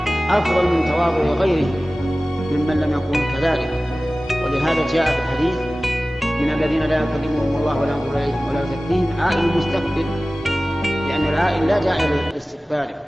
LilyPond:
<<
  \new Staff \with { instrumentName = "String section" } { \time 4/4 \key b \major \tempo 4 = 78 << { dis'''2 cis'''2 | dis'''1 | cis'''1~ | cis'''1 | } \\ { <ais' fis''>1 | <b' fis''>1 | <ais' gis''>1 | <g' e''>1 | } >> }
  \new Staff \with { instrumentName = "Clean electric guitar" } { \time 4/4 \key b \major gis'8 fis'4. r2 | b'4. dis''8 cis''8 b'4 b'8 | cis''2 r2 | b'4. ais'8 ais'4. b'8 | }
  \new Staff \with { instrumentName = "Felt piano" } { \time 4/4 \key b \major << { r1 | r1 | r4. cis''16 dis''16 e''8 fis''16 gis''16 gis''8 fis''8 | r1 | } \\ { dis8 ais8 dis8 ais8 fis8 cis'8 ais'8 cis''8 | b8 fis'8 b8 fis'8 b4 fis'4 | ais8 e'8 ais8 e'8 ais4 e'4 | g8 cis'8 g'8 cis'8 g4 cis'4 | } >> }
  \new Staff \with { instrumentName = "Steel-string acoustic guitar" } { \time 4/4 \key b \major <dis ais dis' fis'>4 <dis ais dis' fis'>4 <fis ais cis' fis'>8 <fis ais cis' fis'>8 <fis, cis fis ais cis' fis'>8 <fis ais cis' fis'>8 | <b, dis b dis' fis'>4 <dis b dis' fis'>4 <dis b dis' fis'>8 <b dis' fis'>8 <b, dis b dis' fis'>8 <b fis'>8 | <ais, e gis cis' gis'>4 <ais, e gis cis' gis'>4 <e gis cis' gis'>8 <gis cis' gis'>8 <ais, e gis cis' gis'>8 <gis cis' gis'>8 | <g cis' e' b'>4 <g cis' e'>4 <g cis' e'>8 <cis' e'>8 <g cis' e'>8 <cis' e' b'>8 | }
  \new Staff \with { instrumentName = "Fingered electric bass" } { \clef bass \time 4/4 \key b \major dis,8. dis,8. cis,8 fis,,8 fis,,4 fis,,8 | b,,8. b,,8. ais,,4 b,,4 b,,8 | ais,,8. ais,,8. gis,,4 ais,,4 gis,,8 | g,,8. g,,8. fis,,4 g,,4 dis,8 | }
>>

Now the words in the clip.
أفضل من تواضع غيرهم ممن لم يكونوا كذلك. ولهذا جاء في الحديث من الذين لا يكلمهم الله ولا ينظر إليهم ولا يزكيهم عائل مستكبر لأن العائل لا داعي للاستكبار